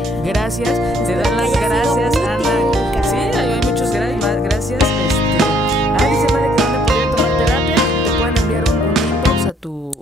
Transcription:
0.00 0.24 A#1 medium
0.00 4.76 D3 medium
0.00 4.76 F3 medium
0.00 0.56 A#3 medium
0.00 2.10 A#3 medium
0.00 0.56 D4 medium
0.00 0.56 F4 medium
0.00 4.76 F4 medium
0.00 0.56 D5 medium
0.05 closed hi-hat medium
0.35 0.59 A#1 medium
0.35 kick medium
0.35 closed hi-hat medium
0.64 0.89 A#1 medium
0.64 0.91 A#3 medium
0.64 0.92 D4 medium
0.64 0.92 F4 medium
0.64 1.21 F4 medium
0.64 0.92 D5 medium
0.64 closed hi-hat medium
0.95 1.19 A#1 medium
0.95 1.21 A#3 medium
0.95 1.22 D4 soft
0.95 1.22 F4 medium
0.95 1.22 D5 medium
0.95 closed hi-hat medium
1.24 1.49 A#1 medium
1.24 1.78 A#3 medium
1.24 1.78 D4 medium
1.24 1.78 F4 medium
1.24 1.55 A#4 medium
1.24 1.79 D5 medium
1.24 kick medium
1.24 closed hi-hat medium
1.54 1.78 A#1 medium
1.54 2.15 A#4 medium
1.54 kick medium
1.54 closed hi-hat medium
1.83 2.08 A#1 medium
1.83 2.37 A#3 medium
1.83 2.37 D4 medium
1.83 2.38 F4 medium
1.83 2.38 D5 medium
1.83 closed hi-hat medium
2.13 2.38 G#1 medium
2.13 4.79 C4 medium
2.13 2.44 C5 medium
2.13 kick medium
2.13 closed hi-hat medium
2.43 2.68 A#1 medium
2.43 2.97 A#3 medium
2.43 2.97 D4 medium
2.43 2.97 F4 medium
2.43 2.72 A#4 medium
2.43 2.98 D5 medium
2.43 closed hi-hat medium
2.73 2.97 A#1 medium
2.73 3.35 G4 medium
2.73 kick medium
2.73 closed hi-hat medium
3.02 3.27 A#1 medium
3.02 3.29 A#3 medium
3.02 3.30 D4 medium
3.02 3.30 F4 medium
3.02 3.30 D5 medium
3.02 closed hi-hat medium
3.32 3.57 A#1 medium
3.32 3.59 A#3 medium
3.32 3.59 D4 medium
3.32 3.60 F4 soft
3.32 4.19 F4 medium
3.32 3.60 G#4 medium
3.32 closed hi-hat medium
3.62 3.87 A#1 medium
3.62 4.16 A#3 medium
3.62 4.16 D4 medium
3.62 4.16 F4 medium
3.62 4.17 A#4 medium
3.62 kick medium
3.62 closed hi-hat medium
3.92 4.16 A#1 medium
3.92 closed hi-hat medium
4.21 4.46 A#1 medium
4.21 4.75 A#3 medium
4.21 4.75 D4 medium
4.21 4.76 F4 medium
4.21 4.76 D5 medium
4.21 closed hi-hat medium
4.51 4.75 G1 medium
4.51 kick medium
4.51 closed hi-hat medium
4.80 5.05 G#1 loud
4.80 5.66 G#2 medium
4.80 7.16 C3 medium
4.80 9.21 D#3 medium
4.80 5.66 D#3 medium
4.80 7.16 G#3 medium
4.80 5.34 C4 loud
4.80 5.09 C4 medium
4.80 5.35 D#4 medium
4.80 7.16 D#4 medium
4.80 5.35 G#4 medium
4.80 5.35 D#5 loud
4.80 kick loud
4.80 crash medium
5.10 5.35 G#1 medium
5.10 5.39 D#4 medium
5.10 kick medium
5.10 closed hi-hat medium
5.40 5.64 G#1 loud
5.40 5.94 C4 medium
5.40 5.94 D#4 medium
5.40 5.68 F4 medium
5.40 5.94 G#4 medium
5.40 6.01 G#4 medium
5.40 5.94 D#5 medium
5.40 snare loud
5.40 clap medium
5.40 closed hi-hat medium
5.69 5.94 G#1 loud
5.69 5.84 D#4 medium
5.69 closed hi-hat medium
5.99 6.24 G#1 medium
5.99 6.53 C4 medium
5.99 6.53 D#4 medium
5.99 6.54 G#4 medium
5.99 6.60 A#4 medium
5.99 6.54 F5 medium
5.99 kick medium
5.99 closed hi-hat medium
6.14 closed hi-hat medium
6.28 6.53 G#1 medium
6.28 kick medium
6.28 closed hi-hat medium
6.58 6.83 G#1 medium
6.58 7.12 C4 medium
6.58 7.12 D#4 medium
6.58 7.13 G#4 medium
6.58 6.90 G#4 medium
6.58 7.13 D#5 medium
6.58 snare loud
6.58 clap medium
6.58 closed hi-hat medium
6.88 7.12 D2 medium
6.88 7.03 D#4 medium
6.88 7.44 C5 loud
6.88 kick loud
6.88 closed hi-hat medium
7.17 7.42 D#2 loud
7.17 8.03 A#2 medium
7.17 9.49 F3 medium
7.17 7.46 A#3 loud
7.17 7.72 A#3 medium
7.17 9.24 A#3 medium
7.17 7.72 D#4 medium
7.17 9.49 F4 medium
7.17 7.72 F4 medium
7.17 7.72 D#5 medium
7.17 closed hi-hat medium
7.47 7.72 D#2 loud
7.47 7.76 D#4 medium
7.47 kick medium
7.47 closed hi-hat medium
7.77 8.01 D#2 loud
7.77 8.31 A#3 loud
7.77 8.31 D#4 medium
7.77 8.05 F4 medium
7.77 8.31 F4 medium
7.77 8.31 C5 loud
7.77 snare loud
7.77 clap medium
7.77 closed hi-hat loud
8.06 8.31 D#2 medium
8.06 8.21 D#4 medium
8.06 closed hi-hat medium
8.36 8.61 D#2 medium
8.36 kick medium
8.36 closed hi-hat medium
8.51 8.66 D#4 soft
8.51 8.65 C5 medium
8.66 8.91 D#2 medium
8.66 8.81 F4 medium
8.66 8.80 D5 medium
8.66 kick loud
8.66 closed hi-hat medium
8.81 9.09 G4 medium
8.81 9.09 D#5 medium
8.96 9.20 D#2 loud
8.96 snare loud
8.96 clap medium
8.96 closed hi-hat medium
9.11 9.39 G#4 medium
9.11 9.39 F5 medium
9.25 9.49 F2 medium
9.25 9.49 C3 medium
9.25 9.49 G#3 medium
9.25 9.49 C4 medium
9.25 9.40 D#4 medium
9.25 9.49 F4 medium
9.25 9.49 C5 loud
9.25 kick loud
9.25 closed hi-hat medium

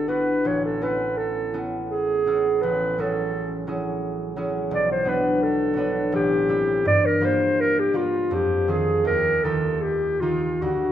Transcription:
0.00 0.48 G1 soft
0.08 0.80 B3 soft
0.08 0.48 D4 soft
0.08 0.81 E4 soft
0.08 0.48 F#4 soft
0.08 0.48 B4 medium
0.45 2.62 A1 soft
0.45 0.64 C#5 medium
0.65 0.84 A4 soft
0.81 1.52 B3 soft
0.81 1.53 C#4 soft
0.81 1.53 E4 soft
0.81 1.54 A4 soft
0.81 1.18 B4 medium
1.17 1.64 A4 medium
1.54 2.25 B3 soft
1.54 2.26 C#4 soft
1.54 2.26 E4 soft
1.54 2.26 A4 soft
1.90 2.63 G#4 medium
2.26 2.66 B3 soft
2.26 2.97 C#4 soft
2.26 2.98 E4 soft
2.26 6.18 A4 soft
2.62 4.75 A1 soft
2.62 3.02 B4 medium
2.98 3.66 F#3 soft
2.98 3.66 C#4 soft
2.98 3.67 E4 soft
2.98 3.67 G#4 soft
2.98 3.68 A4 medium
3.67 4.35 F#3 soft
3.67 4.35 C#4 soft
3.67 4.36 E4 soft
3.67 4.37 G#4 soft
4.36 5.05 F#3 soft
4.36 4.74 C#4 soft
4.36 4.74 E4 soft
4.36 4.75 G#4 soft
4.71 6.15 B1 soft
4.71 4.88 D5 medium
4.91 5.10 C5 medium
5.05 5.73 F#3 soft
5.05 5.75 B3 soft
5.05 5.75 D4 soft
5.05 5.44 B4 medium
5.05 5.76 B4 soft
5.42 6.13 A4 medium
5.73 6.15 F#3 soft
5.73 6.16 B3 soft
5.73 6.16 B4 soft
5.79 6.16 D4 soft
6.12 6.88 A1 soft
6.12 6.85 G4 medium
6.49 7.20 G3 soft
6.49 6.88 C4 soft
6.49 6.88 E4 soft
6.49 7.21 G4 soft
6.85 8.34 G2 soft
6.85 7.07 D5 medium
7.05 7.26 A#4 medium
7.21 7.92 G3 soft
7.21 7.93 A#3 soft
7.21 7.93 F4 soft
7.21 7.93 G4 soft
7.25 7.62 C5 medium
7.60 7.81 A#4 medium
7.79 7.98 G4 medium
7.93 8.34 G3 soft
7.93 8.34 A#3 soft
7.93 8.67 F4 soft
7.93 8.35 F4 medium
7.93 8.35 G4 soft
8.31 9.08 F2 soft
8.31 8.72 G4 medium
8.68 9.08 D#3 soft
8.68 9.09 C4 soft
8.68 9.44 F4 soft
8.68 9.09 G#4 soft
8.68 9.06 G#4 medium
9.05 10.65 D#2 soft
9.05 9.44 A#4 medium
9.43 10.21 D#3 soft
9.43 10.21 D#4 soft
9.43 10.22 F4 soft
9.43 10.21 G4 soft
9.43 9.83 A4 medium
9.82 10.22 G4 medium
10.20 10.66 D#3 soft
10.20 10.66 D#4 soft
10.20 10.63 F4 medium
10.20 10.66 F4 soft
10.20 10.91 G4 soft
10.62 10.91 D2 soft
10.62 10.91 F#4 medium

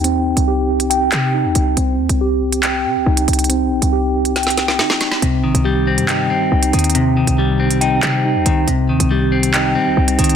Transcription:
0.00 0.34 D#2 loud
0.00 1.33 D#4 medium
0.00 0.47 G4 medium
0.00 0.89 G5 loud
0.04 1.76 C4 medium
0.04 closed hi-hat medium
0.37 1.09 C2 loud
0.37 closed hi-hat medium
0.48 1.77 G4 medium
0.80 closed hi-hat medium
0.90 1.77 G5 loud
0.90 closed hi-hat medium
1.12 1.46 C3 loud
1.12 clap loud
1.12 closed hi-hat medium
1.34 1.77 D#4 medium
1.45 1.55 D#2 loud
1.55 1.76 C2 loud
1.55 closed hi-hat medium
1.77 2.00 C2 loud
1.77 3.48 C4 medium
1.77 closed hi-hat medium
1.99 2.09 D#2 loud
2.09 2.86 C2 loud
2.09 closed hi-hat medium
2.21 3.91 G4 medium
2.52 closed hi-hat medium
2.63 4.35 G5 loud
2.63 clap loud
2.63 closed hi-hat medium
2.85 2.97 C3 loud
2.96 3.06 C2 loud
3.06 3.27 C2 loud
3.06 4.78 D#4 medium
3.17 closed hi-hat medium
3.28 3.73 C2 loud
3.28 closed hi-hat medium
3.33 closed hi-hat medium
3.39 closed hi-hat medium
3.44 closed hi-hat medium
3.49 5.21 C4 medium
3.49 closed hi-hat medium
3.71 3.81 A#1 loud
3.82 4.81 C2 loud
3.82 closed hi-hat medium
3.93 5.22 G4 medium
4.25 closed hi-hat medium
4.36 5.22 G5 loud
4.36 snare medium
4.36 closed hi-hat medium
4.43 snare medium
4.43 closed hi-hat medium
4.50 closed hi-hat medium
4.57 snare medium
4.57 closed hi-hat medium
4.68 snare medium
4.79 5.10 D#3 loud
4.79 5.22 D#4 medium
4.79 snare medium
4.90 snare medium
5.01 snare loud
5.01 closed hi-hat medium
5.12 snare loud
5.22 5.45 C2 loud
5.22 6.30 C3 medium
5.22 6.94 C4 medium
5.22 closed hi-hat medium
5.44 5.54 A#1 loud
5.44 6.52 D#3 medium
5.54 5.99 C2 loud
5.54 closed hi-hat medium
5.65 6.73 G3 loud
5.65 7.37 G4 medium
5.87 6.29 C4 medium
5.98 6.49 G2 loud
5.98 closed hi-hat medium
6.08 7.80 G5 loud
6.08 clap loud
6.08 closed hi-hat medium
6.30 7.38 C4 medium
6.52 6.72 C2 loud
6.52 8.24 D#4 medium
6.63 closed hi-hat medium
6.73 7.25 D#2 loud
6.73 7.16 D#3 medium
6.73 closed hi-hat medium
6.79 closed hi-hat medium
6.84 closed hi-hat medium
6.90 closed hi-hat medium
6.95 8.03 C3 loud
6.95 8.66 C4 loud
6.95 closed hi-hat medium
7.17 8.25 D#3 medium
7.27 8.00 C2 loud
7.27 closed hi-hat medium
7.38 8.46 G3 loud
7.38 8.68 G4 medium
7.60 8.02 C4 medium
7.71 closed hi-hat medium
7.81 8.68 D#4 medium
7.81 8.67 G5 loud
7.81 closed hi-hat medium
8.03 8.37 C3 loud
8.03 8.68 C4 medium
8.03 clap loud
8.03 closed hi-hat medium
8.25 8.68 D#4 medium
8.35 8.45 D#2 loud
8.46 8.67 C2 loud
8.46 8.68 D#3 medium
8.46 closed hi-hat medium
8.67 8.91 C2 loud
8.67 9.75 C3 medium
8.67 10.36 C4 loud
8.67 closed hi-hat medium
8.89 8.99 D#2 loud
8.89 9.97 D#3 medium
9.00 9.77 C2 loud
9.00 closed hi-hat medium
9.11 10.19 G3 medium
9.11 10.36 G4 medium
9.32 9.74 C4 medium
9.43 closed hi-hat medium
9.54 10.36 D#4 loud
9.54 10.36 G5 loud
9.54 clap loud
9.54 closed hi-hat medium
9.75 9.88 C3 loud
9.75 10.36 C4 medium
9.86 9.97 C2 loud
9.97 10.18 C2 loud
9.97 10.36 D#4 medium
10.08 closed hi-hat medium
10.19 10.36 C2 loud
10.19 10.36 D#3 medium
10.19 closed hi-hat medium
10.24 closed hi-hat medium
10.29 closed hi-hat medium

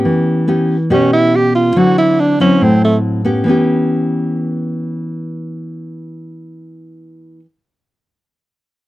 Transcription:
0.00 0.44 B3 medium
0.00 0.44 C#4 medium
0.00 0.45 G4 medium
0.05 0.88 E3 medium
0.47 0.75 B3 medium
0.47 0.75 C#4 medium
0.47 0.75 G4 medium
0.90 1.73 B2 medium
0.90 1.72 B3 medium
0.90 1.72 C#4 medium
0.90 1.12 C#4 medium
0.90 1.72 G4 medium
1.13 1.37 E4 medium
1.36 1.55 G4 medium
1.55 1.79 F4 medium
1.76 2.59 D3 medium
1.76 2.36 F#3 soft
1.76 2.36 C4 medium
1.76 2.36 E4 medium
1.76 1.98 F#4 medium
1.98 2.22 E4 medium
2.20 2.40 D4 medium
2.40 3.21 F#3 medium
2.40 3.21 C4 medium
2.40 2.65 C#4 medium
2.40 3.22 E4 medium
2.61 3.44 A2 medium
2.61 2.83 C4 medium
2.85 2.96 A3 medium
3.25 3.45 B3 medium
3.25 3.47 C#4 medium
3.25 3.48 G4 medium
3.44 7.39 E3 medium
3.44 7.42 B3 medium
3.48 7.43 C#4 medium
3.48 7.45 G4 medium

